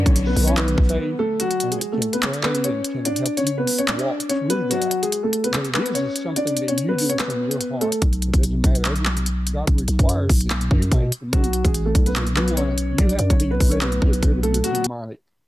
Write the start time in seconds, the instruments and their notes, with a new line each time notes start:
Already playing: string section D3 F#3 B3
0.06 808-style bass B1, grand piano C#4 C#5, kick, closed hi-hat
0.16 closed hi-hat
0.26 grand piano B3 B4
0.36 808-style bass B1, open hi-hat
0.47 grand piano C#4 C#5, closed hi-hat
0.57 grand piano B3 B4, clap, closed hi-hat
0.68 closed hi-hat
0.78 808-style bass B1, kick
0.89 closed hi-hat
1.19 grand piano A3 A4
1.40 grand piano F#3 F#4, closed hi-hat
1.51 closed hi-hat
1.60 closed hi-hat
1.71 grand piano G#3 G#4, closed hi-hat
1.81 closed hi-hat
1.92 grand piano A3 A4
2.02 closed hi-hat
2.13 grand piano B3 B4, closed hi-hat
2.23 clap, closed hi-hat
2.33 closed hi-hat
2.43 grand piano B3 B4, clap
2.55 closed hi-hat
2.64 grand piano C#4 C#5, closed hi-hat
2.84 closed hi-hat
3.05 grand piano D4 D5, closed hi-hat
3.16 closed hi-hat
3.26 closed hi-hat
3.37 grand piano C#4 C#5, closed hi-hat
3.47 closed hi-hat
3.58 grand piano B3 B4
3.67 open hi-hat
3.78 grand piano C#4 C#5, closed hi-hat
3.88 grand piano D4, clap, closed hi-hat
3.99 closed hi-hat
4.20 closed hi-hat
4.29 grand piano C#4 C#5, closed hi-hat
4.50 grand piano B3 B4, closed hi-hat
4.71 grand piano F#3 F#4, closed hi-hat
4.82 closed hi-hat
4.91 closed hi-hat
5.02 grand piano G#3 G#4, closed hi-hat
5.12 closed hi-hat
5.23 grand piano A3 A4
5.33 closed hi-hat
5.44 grand piano B3 B4, closed hi-hat
5.54 clap, closed hi-hat
5.64 closed hi-hat
5.74 grand piano B3 B4, clap
5.86 closed hi-hat
5.94 grand piano C#4 C#5, closed hi-hat
6.16 closed hi-hat
6.36 grand piano D4 D5, closed hi-hat
6.47 closed hi-hat
6.57 closed hi-hat
6.68 grand piano C#4 C#5, closed hi-hat
6.78 closed hi-hat
6.88 grand piano B3 B4
6.98 open hi-hat
7.09 grand piano C#4 C#5, closed hi-hat
7.19 grand piano B3 B4, clap, closed hi-hat
7.30 closed hi-hat
7.51 closed hi-hat
7.61 closed hi-hat
7.81 grand piano A3 A4, closed hi-hat
7.92 closed hi-hat
8.02 808-style bass B1, kick, closed hi-hat
8.13 closed hi-hat
8.22 closed hi-hat
8.34 808-style bass B1, kick, closed hi-hat
8.43 closed hi-hat
8.64 808-style bass B1, kick, closed hi-hat
8.75 closed hi-hat
8.85 clap, closed hi-hat
8.96 closed hi-hat
9.05 clap
9.17 closed hi-hat
9.26 closed hi-hat
9.47 closed hi-hat
9.67 808-style bass B1, kick, closed hi-hat
9.78 closed hi-hat
9.88 808-style bass B1, closed hi-hat
9.99 808-style bass F#2, kick, closed hi-hat
10.09 closed hi-hat
10.29 808-style bass B1, kick, open hi-hat
10.41 closed hi-hat
10.50 clap, closed hi-hat
10.61 closed hi-hat
10.71 808-style bass F#2, kick
10.82 closed hi-hat
10.92 808-style bass B2, kick, closed hi-hat
11.12 closed hi-hat
11.33 808-style bass B1, grand piano F#3 F#4, kick, closed hi-hat
11.44 closed hi-hat
11.53 closed hi-hat
11.65 808-style bass A1, grand piano G#3 G#4, kick, closed hi-hat
11.74 closed hi-hat
11.85 grand piano A3 A4
11.95 808-style bass B1, kick, closed hi-hat
12.06 grand piano B3 B4, closed hi-hat
12.16 clap, closed hi-hat
12.27 closed hi-hat
12.36 grand piano B3 B4, clap
12.48 closed hi-hat
12.57 grand piano C#4 C#5, closed hi-hat
12.78 closed hi-hat
12.98 808-style bass B1, grand piano D4 D5, kick, closed hi-hat
13.09 closed hi-hat
13.19 808-style bass F#2, closed hi-hat
13.30 808-style bass B1, grand piano C#4 C#5, kick, closed hi-hat
13.40 closed hi-hat
13.51 grand piano B3 B4
13.60 808-style bass B1, kick, open hi-hat
13.71 grand piano C#4 C#5, closed hi-hat
13.81 grand piano B3 B4, clap, closed hi-hat
13.92 closed hi-hat
14.02 808-style bass B1, kick
14.13 closed hi-hat
14.23 808-style bass B1, kick, closed hi-hat
14.43 grand piano A3 A4, closed hi-hat
14.54 closed hi-hat
14.64 string section D3 F#3 B3, grand piano F#3 F#4, closed hi-hat
14.75 closed hi-hat